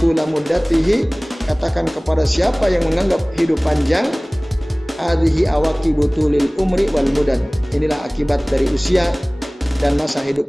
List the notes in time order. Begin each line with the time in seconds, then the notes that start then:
Already playing: C#4 D4 G#4 B4
0.17 snare, closed hi-hat, open hi-hat
0.27 snare
0.36 snare, closed hi-hat, tambourine
0.46 snare, closed hi-hat
0.55 F#1, snare, open hi-hat
0.65 snare, closed hi-hat, open hi-hat
0.74 snare, closed hi-hat, open hi-hat
0.84 snare, open hi-hat
0.93 snare, closed hi-hat, open hi-hat
1.03 kick
1.12 snare, closed hi-hat
1.22 snare, closed hi-hat
1.30 snare, closed hi-hat, open hi-hat
1.40 F#1, snare, closed hi-hat, open hi-hat
1.49 F#1 E4 F#4 G#4 A4, kick, closed hi-hat, tambourine
1.59 snare
1.68 kick, snare, closed hi-hat, tambourine
1.87 snare, closed hi-hat, open hi-hat
2.06 C#2, closed hi-hat, tambourine
2.25 kick, closed hi-hat, tambourine
2.35 snare
2.44 F#1, snare, closed hi-hat, tambourine
2.54 snare, closed hi-hat
2.62 snare, closed hi-hat, tambourine
2.73 snare
2.81 snare, closed hi-hat, tambourine
2.92 snare, closed hi-hat
3.00 F#1, snare, closed hi-hat, tambourine
3.10 snare, closed hi-hat
3.19 kick, closed hi-hat, tambourine
3.38 snare, closed hi-hat, tambourine
3.57 C#2, snare, closed hi-hat, tambourine
3.62 snare, closed hi-hat
3.67 snare, closed hi-hat
3.71 snare, closed hi-hat
3.76 snare, closed hi-hat, tambourine
3.81 snare, closed hi-hat
3.86 snare, closed hi-hat
3.94 snare, closed hi-hat, tambourine
4.04 snare, closed hi-hat
4.13 snare, closed hi-hat, tambourine
4.23 snare
4.32 kick, snare, closed hi-hat, tambourine
4.42 snare
4.51 F#1, kick, closed hi-hat, tambourine
4.61 snare
4.70 kick, snare, closed hi-hat, tambourine
4.89 snare, closed hi-hat, open hi-hat
5.08 C#2, closed hi-hat, tambourine
5.27 kick, closed hi-hat, tambourine
5.37 snare
5.45 F#1, kick, closed hi-hat, tambourine
5.55 closed hi-hat
5.64 snare, closed hi-hat, tambourine
5.75 snare
5.83 closed hi-hat, tambourine
6.02 G#1 B3 A#4, kick, closed hi-hat, tambourine
6.12 snare
6.21 kick, closed hi-hat, tambourine
6.40 snare, closed hi-hat, tambourine
6.59 D#1, snare, closed hi-hat, tambourine
6.69 closed hi-hat
6.78 snare, closed hi-hat, tambourine
6.88 snare, closed hi-hat
6.97 snare, closed hi-hat, tambourine
7.06 snare, closed hi-hat
7.15 F#1, snare, closed hi-hat, tambourine
7.34 B1, snare, closed hi-hat, tambourine
7.53 G#1, kick, closed hi-hat, tambourine
7.63 snare
7.72 kick, snare, closed hi-hat, tambourine
7.91 snare, closed hi-hat, open hi-hat
8.10 D#1, closed hi-hat, tambourine
8.28 kick, closed hi-hat, tambourine
8.38 snare
8.47 G#1, snare, closed hi-hat, tambourine
8.57 snare, closed hi-hat
8.66 snare, closed hi-hat, tambourine
8.76 snare
8.85 snare, closed hi-hat, tambourine
8.95 snare, closed hi-hat
9.04 G#1, snare, closed hi-hat, tambourine
9.14 snare, closed hi-hat
9.23 kick, closed hi-hat, tambourine
9.42 snare, closed hi-hat, tambourine
9.61 B1, snare, closed hi-hat, tambourine
9.66 snare, closed hi-hat
9.71 snare, closed hi-hat
9.75 snare, closed hi-hat
9.79 C#4 D4 A4 B4, snare, closed hi-hat, tambourine
9.85 snare, closed hi-hat
9.90 snare, closed hi-hat
9.98 snare, closed hi-hat, tambourine
10.09 snare, closed hi-hat
10.17 snare, closed hi-hat, tambourine
10.27 snare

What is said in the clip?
tula muddatihi katakan kepada siapa yang menganggap hidup panjang hadhihi awaqibu tulil umri wal mudad. Inilah akibat dari usia dan masa hidup